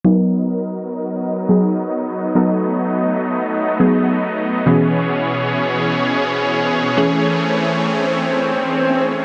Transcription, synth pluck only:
\new Staff \with { instrumentName = "Synth pluck" } { \time 4/4 \key b \major \tempo 4 = 104 <fis b dis' ais'>2~ <fis b dis' ais'>8 <fis b dis' gis'>4. | <fis b dis' a'>2~ <fis b dis' a'>8 <fis b dis' gis'>4. | <b, e b cis' gis'>1 | <e a cis' gis'>1 | }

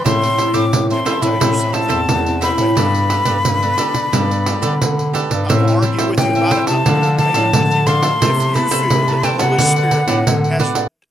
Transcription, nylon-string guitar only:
\new Staff \with { instrumentName = "Nylon-string guitar" } { \time 4/4 \key g \mixolydian \tempo 4 = 88 << { <e c' e'>8. <e c' e'>8 <e c' e'>8 <e c' e'>16 <e c' e'>8. <e c' e'>8 <e c' e'>8. | <b d' a'>8 r16 <b d' a'>8 <b d' a'>8. <b d' a'>8 r16 <b d' a'>8. <b d' a'>16 r16 | \key a \minor <e c' e'>8 <e c' e'>8. <e c' e'>8. <f a d'>8. <f a d'>8. <f a d'>16 r16 | <b e' a'>8 <b e' a'>8 r16 <b e' a'>8 <b fis' a'>4 <b fis' a'>8. <b fis' a'>16 r16 | } \\ { a,4 e4 a,4 e4 | g4 d4 g4 d4 | a,4 e4 d4 a,4 | c4 c4 d4 a,4 | } >> }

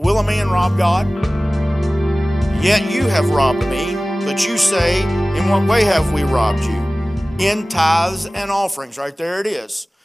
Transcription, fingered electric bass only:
\new Staff \with { instrumentName = "Fingered electric bass" } { \clef bass \time 4/4 \key g \minor \tempo 4 = 101 g,,4 g,8 g,,16 r16 d,2~ | d,16 g,,16 r8 g,8 g,,16 r2 r16 | g,,4 g,8 g,,16 r16 d,2~ | d,16 g,,16 r8 g,8 g,,16 r2 r16 | }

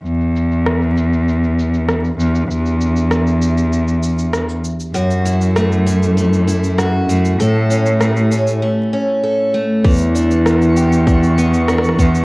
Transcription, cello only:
\new Staff \with { instrumentName = "Cello" } { \clef bass \time 4/4 \key e \dorian \tempo 4 = 98 e,2.~ e,8 e,8 | e,2.~ e,8 r8 | fis,2.~ fis,8 fis,8 | a,2 r2 |
e,2.~ e,8 e,8 | }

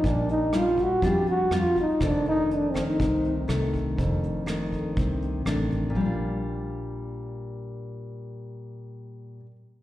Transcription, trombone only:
\new Staff \with { instrumentName = "Trombone" } { \time 4/4 \key bes \major \tempo 4 = 122 d'8 ees'8 f'8 ges'8 g'8 ges'8 f'8 ees'8 | d'8 ees'8 \tuplet 3/2 { d'8 c'8 ees'8~ } ees'8 r4. | r1 | r1 |
r1 | }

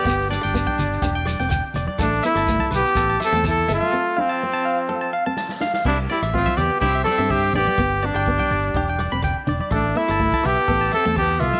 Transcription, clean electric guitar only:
\new Staff \with { instrumentName = "Clean electric guitar" } { \time 4/4 \key c \major \tempo 4 = 124 g'16 r16 d''16 g''16 r16 g''16 d''16 r16 g'16 g''16 d''16 g''16 g''16 r16 d''16 d''16 | a'16 r16 e''16 a''16 r16 a''16 b'16 r16 a'16 a''16 e''16 a''16 a''16 r16 e''16 e''16 | a'16 r16 f''16 a''16 r16 a''16 f''16 r16 a'16 a''16 f''16 a''16 a''16 r16 f''16 f''16 | e'16 r16 d''16 e''16 r16 e''16 d''16 r16 e'16 e''16 d''16 e''16 e''16 r16 d''16 d''16 |
g'16 r16 d''16 g''16 r16 g''16 d''16 r16 g'16 g''16 d''16 b''16 g''16 r16 d''16 d''16 | a'16 r16 e''16 a''16 r16 a''16 e''16 r16 a'16 a''16 e''16 a''16 a''16 r16 e''16 e''16 | }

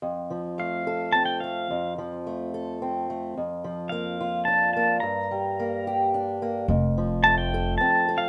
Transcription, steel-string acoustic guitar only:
\new Staff \with { instrumentName = "Steel-string acoustic guitar" } { \time 3/4 \key f \major \tempo 4 = 108 << { r4 a8 a'8 c'8 a8 | r4 a8 a'8 c'8 a8 | r4 bes8 f'8 d'8 bes8 | r4 bes8 g'8 d'8 bes8 |
r4 a8 a'8 c'8 a'8 | } \\ { f,8 f2~ f8 | f,8 f2~ f8 | f,8 f2~ f8 | g,8 g2~ g8 |
f,8 f2~ f8 | } >> }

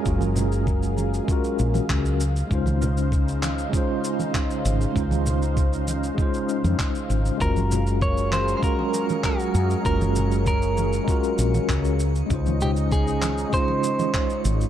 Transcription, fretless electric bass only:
\new Staff \with { instrumentName = "Fretless electric bass" } { \clef bass \time 4/4 \key ges \lydian \tempo 4 = 98 ges,,4.~ ges,,16 r8. bes,,16 r16 des,8. r16 | des,4.~ des,16 r4. r16 aes,,16 r16 | des,4.~ des,16 r4 f,16 r8 aes,,16 r16 | ges,,4.~ ges,,16 r4. r16 ges,16 r16 |
ges,,4.~ ges,,16 r8. bes,,16 r16 des,8. r16 | des,4.~ des,16 r4. r16 aes,,16 r16 | }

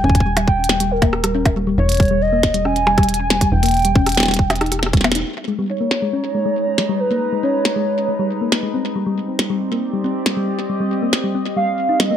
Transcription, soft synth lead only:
\new Staff \with { instrumentName = "Soft synth lead" } { \time 4/4 \key e \lydian \tempo 4 = 138 gis''4 g''4 ais'4. r8 | cis''4 dis''4 gis''2 | g''2. r4 | r4 cis''2. |
b'4 cis''2~ cis''8 r8 | r1 | r2 r8 eis''4 ees''8 | }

